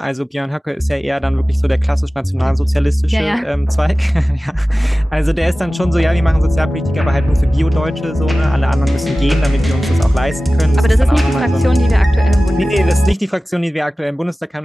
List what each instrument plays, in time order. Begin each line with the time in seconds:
0.79 sub bass C#2, closed hi-hat
1.23 sub bass C#2, closed hi-hat
1.37 clap, closed hi-hat
1.51 closed hi-hat
1.80 closed hi-hat
1.95 closed hi-hat
2.09 closed hi-hat
2.24 sub bass F#2
2.38 sub bass C#2, clap
2.52 closed hi-hat
2.60 closed hi-hat
3.10 closed hi-hat
3.24 closed hi-hat
3.53 sub bass C#2, closed hi-hat
3.68 clap, closed hi-hat
3.82 closed hi-hat
4.11 closed hi-hat
4.25 closed hi-hat
4.40 closed hi-hat
4.54 sub bass G#1
4.69 clap, closed hi-hat
4.76 clap
4.83 clap, closed hi-hat
4.90 clap
4.98 closed hi-hat
5.12 sub bass G#1
5.41 sub bass C#2, analog synth pad C#3, harp B3, closed hi-hat
5.54 analog synth pad F#3, harp G#3, closed hi-hat
5.69 harp E3
5.83 sub bass C#2, harp C#3, analog synth pad B3, closed hi-hat
5.98 harp B2, analog synth pad E4, clap, closed hi-hat
6.13 closed hi-hat
6.27 harp C#3, analog synth pad G#4, kick
6.42 harp E3, closed hi-hat
6.56 harp G#3, closed hi-hat
6.70 harp B3, closed hi-hat
6.85 sub bass F#2, harp G#3
6.99 sub bass C#2, harp E3, clap, closed hi-hat
7.14 harp C#3, closed hi-hat
7.28 harp B2, kick, closed hi-hat
7.57 harp C#3
7.71 harp E3, closed hi-hat
7.86 harp G#3, closed hi-hat
8.00 harp B3
8.15 sub bass C#2, harp G#3
8.29 harp E3, clap, closed hi-hat
8.44 harp C#3, closed hi-hat
8.58 harp B2
8.73 closed hi-hat
8.87 harp C#3, snare, closed hi-hat
9.01 harp E3, closed hi-hat
9.06 snare
9.16 sub bass G#1, harp E4
9.30 harp E3, clap, closed hi-hat
9.45 harp E3, snare, closed hi-hat
9.59 sub bass E2, harp B2, closed hi-hat
9.61 snare, closed hi-hat
9.64 closed hi-hat
9.66 closed hi-hat
9.69 closed hi-hat
9.71 harp B3, closed hi-hat
9.83 snare
9.88 sub bass E2, harp B3
10.02 sub bass C#2, synth texture G#5, kick, closed hi-hat
10.17 closed hi-hat
10.31 claves
10.46 sub bass C#2, closed hi-hat
10.60 closed hi-hat
10.74 closed hi-hat
10.89 kick
11.18 clap, closed hi-hat
11.32 closed hi-hat
11.47 sub bass F#2
11.61 sub bass C#2, closed hi-hat
11.75 closed hi-hat
11.90 kick, closed hi-hat
12.04 claves
12.33 kick, closed hi-hat
12.48 closed hi-hat
12.62 claves
12.76 sub bass C#2, closed hi-hat
12.91 closed hi-hat
13.05 closed hi-hat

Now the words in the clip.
Also Björn Höcke ist ja eher dann wirklich so der klassisch nationalsozialistische ja, ja. Ähm, Zweig. ja. Also der ist dann schon so, ja, wir machen Sozialpolitik, aber halt nur für Bio-Deutsche so, ne? Alle anderen müssen gehen, damit wir uns das auch leisten können. Das aber das ist, ist nicht die Fraktion, so eine... die wir aktuell im Bundestag haben. Nee, nee, das ist nicht die Fraktion, die wir aktuell im Bundestag haben.